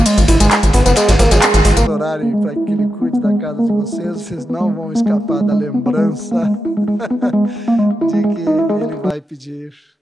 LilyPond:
<<
  \new Staff \with { instrumentName = "Analog synth lead" } { \clef bass \time 4/4 \key gis \minor \tempo 4 = 132 gis16 r16 e'16 gis16 gis16 r16 b16 b16 gis16 r16 ais16 gis16 gis16 gis16 gis16 ais16 | gis16 r8 ais16 gis16 r16 e'16 gis16 gis16 r16 b16 b16 gis16 r8 ais16 | gis16 r16 e'16 gis16 gis16 r16 b16 b16 gis16 r8 ais16 gis16 r16 e'16 gis16 | gis16 r16 b16 b16 gis16 r8 ais16 gis16 r16 e'16 gis16 gis16 r16 b16 b16 |
gis16 r8 ais16 gis16 r16 e'16 gis16 gis16 r16 dis'16 e'16 gis16 ais16 r16 fis16 | }
  \new Staff \with { instrumentName = "Analog synth bass" } { \clef bass \time 4/4 \key gis \minor r16 gis,,16 gis,,16 gis,,16 r16 gis,,16 gis,,16 fis,,16 r16 gis,,16 gis,,16 gis,,16 r16 gis,,16 gis,,16 gis,,16 | r1 | r1 | r1 |
r1 | }
  \new DrumStaff \with { instrumentName = "Drums" } \drummode { \time 4/4 <hh hho tamb>16 <hh tamb>16 <hho cymr>16 <hh sn tamb>16 <hc hh cymr sn tamb>16 <hh tamb>16 <hho cymr sn>16 <hh sn tamb>16 <hh cymr sn tamb>16 <hh cymr sn tamb>16 <hho cymr sn>16 <hh cymr sn tamb>16 <hc hh cymr tamb>16 <hh sn tamb>16 <hho cymr sn>16 <hh tamb>16 | hh16 hh16 tamb16 <hh tamb>16 <hh tamb>16 <hh tamb>16 <hh tamb>16 <hh tamb>16 <hh tamb>16 <hh tamb>16 <hh tamb>16 <hh tamb>16 <hh tamb>16 <hh tamb>16 <hh tamb>16 <hh tamb>16 | <hh tamb>16 <hh tamb>16 tamb16 <hh tamb>16 <hh tamb>16 <hh tamb>16 <hh tamb>16 <hh tamb>16 <hh tamb>16 <hh tamb>16 <hh tamb>16 <hh tamb>16 <hh tamb>16 <hh tamb>16 <hh tamb>16 <hh tamb>16 | <hh tamb>16 <hh tamb>16 tamb16 <hh tamb>16 <hh tamb>16 <hh tamb>16 <hh tamb>16 <hh tamb>16 <hh tamb>16 <hh tamb>16 <hh tamb>16 <hh tamb>16 <hh tamb>16 <hh tamb>16 <hh tamb>16 <hh tamb>16 |
<hh tamb>16 <hh tamb>16 tamb16 <hh tamb>16 <hh tamb>16 <hh tamb>16 <hh tamb>16 <hh tamb>16 <hh tamb>16 <hh tamb>16 <hh tamb>16 <hh tamb>16 <hh tamb>16 <hh tamb>16 <hh tamb>16 <hh tamb>16 | }
>>